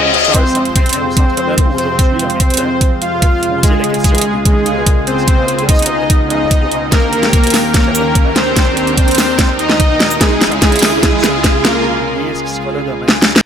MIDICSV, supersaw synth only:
0, 0, Header, 1, 2, 480
1, 0, Start_track
1, 0, Key_signature, -4, "minor"
1, 0, Tempo, 410959
1, 403, Time_signature, 4, 2, 24, 8
1, 15665, End_track
2, 0, Start_track
2, 0, Title_t, "Supersaw synth"
2, 0, Program_c, 0, 81
2, 0, Note_on_c, 0, 75, 91
2, 308, Note_off_c, 0, 75, 0
2, 403, Note_on_c, 0, 60, 76
2, 403, Note_on_c, 0, 72, 94
2, 742, Note_off_c, 0, 60, 0
2, 742, Note_off_c, 0, 72, 0
2, 884, Note_on_c, 0, 60, 77
2, 884, Note_on_c, 0, 72, 93
2, 1223, Note_off_c, 0, 60, 0
2, 1223, Note_off_c, 0, 72, 0
2, 1363, Note_on_c, 0, 60, 78
2, 1364, Note_on_c, 0, 72, 99
2, 1988, Note_off_c, 0, 60, 0
2, 1988, Note_off_c, 0, 72, 0
2, 2083, Note_on_c, 0, 60, 78
2, 2083, Note_on_c, 0, 72, 94
2, 2708, Note_off_c, 0, 60, 0
2, 2708, Note_off_c, 0, 72, 0
2, 2803, Note_on_c, 0, 60, 80
2, 2803, Note_on_c, 0, 72, 100
2, 3428, Note_off_c, 0, 60, 0
2, 3428, Note_off_c, 0, 72, 0
2, 3523, Note_on_c, 0, 65, 79
2, 3523, Note_on_c, 0, 77, 98
2, 4147, Note_off_c, 0, 77, 0
2, 4148, Note_off_c, 0, 65, 0
2, 4243, Note_on_c, 0, 56, 75
2, 4243, Note_on_c, 0, 68, 97
2, 4582, Note_off_c, 0, 56, 0
2, 4582, Note_off_c, 0, 68, 0
2, 4723, Note_on_c, 0, 56, 80
2, 4723, Note_on_c, 0, 68, 92
2, 5062, Note_off_c, 0, 56, 0
2, 5062, Note_off_c, 0, 68, 0
2, 5203, Note_on_c, 0, 56, 81
2, 5203, Note_on_c, 0, 68, 99
2, 5828, Note_off_c, 0, 56, 0
2, 5828, Note_off_c, 0, 68, 0
2, 5922, Note_on_c, 0, 60, 77
2, 5923, Note_on_c, 0, 72, 94
2, 6547, Note_off_c, 0, 60, 0
2, 6548, Note_off_c, 0, 72, 0
2, 6643, Note_on_c, 0, 63, 82
2, 6643, Note_on_c, 0, 75, 102
2, 7268, Note_off_c, 0, 63, 0
2, 7268, Note_off_c, 0, 75, 0
2, 7365, Note_on_c, 0, 63, 80
2, 7365, Note_on_c, 0, 75, 98
2, 7988, Note_off_c, 0, 63, 0
2, 7989, Note_off_c, 0, 75, 0
2, 8083, Note_on_c, 0, 58, 77
2, 8083, Note_on_c, 0, 70, 101
2, 8422, Note_off_c, 0, 58, 0
2, 8422, Note_off_c, 0, 70, 0
2, 8564, Note_on_c, 0, 58, 80
2, 8564, Note_on_c, 0, 70, 96
2, 8903, Note_off_c, 0, 58, 0
2, 8903, Note_off_c, 0, 70, 0
2, 9043, Note_on_c, 0, 70, 100
2, 9044, Note_on_c, 0, 58, 80
2, 9668, Note_off_c, 0, 58, 0
2, 9668, Note_off_c, 0, 70, 0
2, 9763, Note_on_c, 0, 60, 79
2, 9764, Note_on_c, 0, 72, 97
2, 10388, Note_off_c, 0, 60, 0
2, 10388, Note_off_c, 0, 72, 0
2, 10483, Note_on_c, 0, 60, 84
2, 10483, Note_on_c, 0, 72, 101
2, 11108, Note_off_c, 0, 60, 0
2, 11108, Note_off_c, 0, 72, 0
2, 11203, Note_on_c, 0, 63, 80
2, 11203, Note_on_c, 0, 75, 97
2, 11828, Note_off_c, 0, 63, 0
2, 11828, Note_off_c, 0, 75, 0
2, 11923, Note_on_c, 0, 56, 81
2, 11923, Note_on_c, 0, 68, 102
2, 12262, Note_off_c, 0, 56, 0
2, 12262, Note_off_c, 0, 68, 0
2, 12404, Note_on_c, 0, 56, 80
2, 12404, Note_on_c, 0, 68, 94
2, 12742, Note_off_c, 0, 68, 0
2, 12743, Note_off_c, 0, 56, 0
2, 12883, Note_on_c, 0, 56, 83
2, 12883, Note_on_c, 0, 68, 102
2, 13508, Note_off_c, 0, 56, 0
2, 13508, Note_off_c, 0, 68, 0
2, 13603, Note_on_c, 0, 70, 97
2, 13604, Note_on_c, 0, 58, 77
2, 13843, Note_off_c, 0, 70, 0
2, 13844, Note_off_c, 0, 58, 0
2, 15665, End_track
0, 0, End_of_file